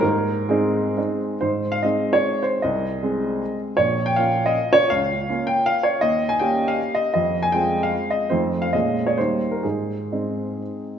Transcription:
0.01 G#2 A#4
0.49 G#3 C4 D#4 G#4
0.97 G#3 C4 D#4
1.41 G#2 C5
1.72 F5
1.83 G#3 C4 D#4 D#5
2.13 C#5
2.43 C5
2.62 C2 D#5
3.03 G#3 C4 G#4
3.77 A#1 C#5
4.06 G5
4.16 A#3 C#4 F4 F5
4.46 D#5
4.73 C#5
4.90 C#2 F5
5.29 A#3 C#4 F4
5.47 G5
5.66 F5
5.83 C#5
6.01 D#2 D#5
6.29 G#5
6.39 A#3 C#4 G4 G5
6.68 F5
6.95 D#5
7.14 F2 D#5
7.43 G#5
7.52 G#3 C4 F4 G5
7.83 F5
8.11 D#5
8.30 F2 A3 C4 D#4 C5
8.62 F5
8.73 A#2 G#3 A#3 C#4 D#5
9.06 C#5
9.18 D#2 G3 A#3 D#4 C5
9.51 A#4
9.63 G#2 G#4
10.12 G#3 C4 D#4

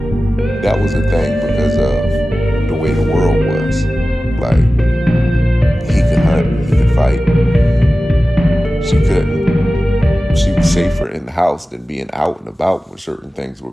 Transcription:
Already playing: D3 A#3
0.12 G1 A3 G4
0.39 C5
0.67 G1
0.94 G1
1.21 D5
1.49 G1 D5
1.77 F1
2.04 F1
2.32 G1 D#3 C4 A#4
2.87 G1
3.14 G1
3.42 C5
3.69 G1
3.97 F1
4.24 A1
4.52 A#1 D3 F3 F4, kick, closed hi-hat
4.79 C5, closed hi-hat
5.07 A#1, snare, closed hi-hat
5.35 A#1, closed hi-hat
5.62 D5, kick, closed hi-hat
5.90 A#1 D5, kick, closed hi-hat
6.17 G1, snare, closed hi-hat
6.45 A1, closed hi-hat
6.72 A#1 G4 A#4, kick, closed hi-hat
7.00 closed hi-hat
7.27 A#1, snare, closed hi-hat
7.55 A#1 D5, kick, closed hi-hat
7.82 D5, kick, closed hi-hat
8.10 A#1, kick, closed hi-hat
8.37 G1, snare, closed hi-hat
8.65 F1 A4, closed hi-hat
8.92 G1 G3 A#3 G4 A#4, kick, closed hi-hat
9.20 closed hi-hat
9.47 G1, snare, closed hi-hat
9.75 G1, closed hi-hat
10.02 D5, kick, closed hi-hat
10.30 G1, kick, closed hi-hat
10.57 F1, snare, closed hi-hat
10.85 F1, closed hi-hat

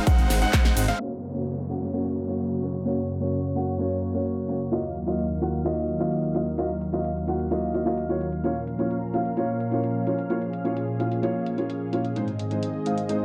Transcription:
Already playing: G#3 C4 D#4
0.07 G#3 C4 D#4 C5 F#5, kick, closed hi-hat, ride, shaker
0.19 G#1, closed hi-hat, shaker
0.30 G#1, snare, open hi-hat, ride, shaker
0.42 G#3 C4 D#4 C5 F#5, closed hi-hat, shaker
0.53 kick, snare, clap, closed hi-hat, ride, shaker
0.65 snare, closed hi-hat, shaker
0.77 G#1, open hi-hat, ride, shaker
0.88 G#3 C4 D#4 C5 F5, snare, shaker
0.99 F#2 C#3 A#3 C#4 F#4 C#5, downlifter
1.23 closed hi-hat
1.34 A#3 C#4 F#4 C#5
1.69 A#3 C#4 F#4 F#5, closed hi-hat
1.81 closed hi-hat
1.92 A#3 C#4 F#4 C#5, closed hi-hat
2.16 closed hi-hat
2.27 A#3 C#4 F#4 C#5, closed hi-hat
2.39 closed hi-hat
2.62 A#3 C#4 F#4 C#5, closed hi-hat
2.74 closed hi-hat
2.85 A#3 C#4 F#4 C#5, closed hi-hat
2.98 closed hi-hat
3.09 closed hi-hat
3.20 A#3 C#4 F#4 C#5, closed hi-hat
3.33 closed hi-hat
3.55 A#3 C#4 F#4 F#5, closed hi-hat
3.67 closed hi-hat
3.78 A#3 C#4 F#4 C#5, closed hi-hat
4.02 closed hi-hat
4.13 A#3 C#4 F#4 C#5, closed hi-hat
4.25 closed hi-hat
4.48 A#3 C#4 F#4 C#5, closed hi-hat
4.60 closed hi-hat
4.71 D#2 D#3 F#3 A#3 F4 F#4 D#5 F5, closed hi-hat
4.84 closed hi-hat
4.95 closed hi-hat
5.06 A#3 F4 F#4 D#5, closed hi-hat
5.19 closed hi-hat
5.41 A#3 F4 F#4 F#5, closed hi-hat
5.53 closed hi-hat
5.65 A#3 F4 F#4 D#5, closed hi-hat
5.88 closed hi-hat
5.99 A#3 F4 F#4 D#5, closed hi-hat
6.12 closed hi-hat
6.34 A#3 F4 F#4 D#5, closed hi-hat
6.46 closed hi-hat
6.57 A#3 F4 F#4 D#5, closed hi-hat
6.70 closed hi-hat
6.81 closed hi-hat
6.92 A#3 F4 F#4 D#5, closed hi-hat
7.05 closed hi-hat
7.16 closed hi-hat
7.27 A#3 F4 F#4 F#5, closed hi-hat
7.40 closed hi-hat
7.51 A#3 F4 F#4 D#5, closed hi-hat
7.74 A#3 F4 F#4 D#5, closed hi-hat
7.85 A#3 F4 F#4 D#5, closed hi-hat
7.98 closed hi-hat
8.09 A#3 F4 F#4 C#5, closed hi-hat
8.21 closed hi-hat
8.33 closed hi-hat
8.44 A#2 F3 A#3 C#4 F4 A#4 C#5, closed hi-hat
8.56 closed hi-hat
8.67 closed hi-hat
8.79 A#3 C#4 F4 C#5, closed hi-hat
8.91 closed hi-hat
9.13 A#3 C#4 F4 F5, closed hi-hat
9.25 closed hi-hat
9.37 A#3 C#4 F4 C#5, closed hi-hat
9.60 closed hi-hat
9.71 A#3 C#4 F4 C#5, closed hi-hat
9.84 closed hi-hat
10.06 A#3 C#4 F4 C#5, closed hi-hat
10.18 closed hi-hat
10.29 A#3 C#4 F4 G#4 C#5, closed hi-hat
10.42 closed hi-hat
10.53 closed hi-hat
10.64 A#3 C#4 F4 C#5, closed hi-hat
10.77 closed hi-hat
10.99 A#3 C#4 F4 F5, closed hi-hat
11.12 closed hi-hat
11.22 A#3 C#4 F4 C#5, closed hi-hat
11.46 closed hi-hat
11.57 A#3 C#4 F4 C#5, closed hi-hat
11.70 closed hi-hat
11.92 A#3 C#4 F4 C#5, closed hi-hat
12.05 closed hi-hat
12.16 G#2 D#3 G#3 C4 D#4 C5 D#5, closed hi-hat
12.28 closed hi-hat
12.39 closed hi-hat
12.50 G#3 C4 D#4 C5, closed hi-hat
12.63 closed hi-hat
12.85 G#3 C4 D#4 F5, closed hi-hat
12.98 closed hi-hat
13.09 G#3 C4 D#4 C5, closed hi-hat

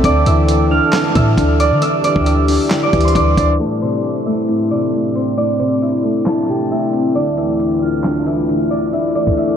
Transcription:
Already playing: C5 E5 G5 A5 E6 G6 A6
0.04 D2 D3 E3 D4 A4 D5 D6, kick, closed hi-hat
0.26 D2 E3 E5 E6, closed hi-hat
0.49 closed hi-hat
0.71 D4 F5 F6
0.92 D3, snare, clap, closed hi-hat
1.15 A2 E3 E5 E6, kick, closed hi-hat
1.38 D2 D3, kick, closed hi-hat
1.60 D5 D6, closed hi-hat
1.72 D3
1.81 D3 G4 E5 E6, closed hi-hat
2.04 E3 D5 D6, closed hi-hat
2.16 D2, kick
2.26 E5 E6, closed hi-hat
2.48 D4, open hi-hat
2.70 D3, snare, clap, closed hi-hat
2.83 D5 D6
2.93 D2 E3, kick, closed hi-hat
3.00 closed hi-hat
3.05 C5 C6, closed hi-hat
3.14 D2 D3 D5 D6, kick, closed hi-hat
3.37 D2 D5, kick, closed hi-hat
3.60 A2 A3 C4 E4 A4, closed hi-hat
3.82 C3 C4 C5, closed hi-hat
4.04 closed hi-hat
4.26 A3 E4 E5
4.48 A2, closed hi-hat
4.71 C3 D4 D5, closed hi-hat
4.93 A2, closed hi-hat
5.15 C4 C5, closed hi-hat
5.37 A2 D4 D5, closed hi-hat
5.59 C3 C4 C5, closed hi-hat
5.82 E4 E5, closed hi-hat
5.89 closed hi-hat
5.97 closed hi-hat
6.04 A3
6.26 A2 A4 A5, snare, clap, closed hi-hat
6.48 C3 G4 G5, closed hi-hat
6.70 A2 E4 E5, closed hi-hat
6.77 closed hi-hat
6.83 closed hi-hat
6.88 closed hi-hat
6.93 C4, closed hi-hat
7.15 D2 D3 A3 D4 D5, closed hi-hat
7.37 E3 E4 E5, closed hi-hat
7.60 closed hi-hat
7.81 D4 F4 F5
8.04 D3, snare, clap, closed hi-hat
8.26 E3 E4 E5, closed hi-hat
8.49 D3, closed hi-hat
8.70 D4 D5, closed hi-hat
8.92 D3 E4 E5, closed hi-hat, swell
9.15 E3 D4 D5, closed hi-hat
9.27 kick
9.37 E4 E5, closed hi-hat

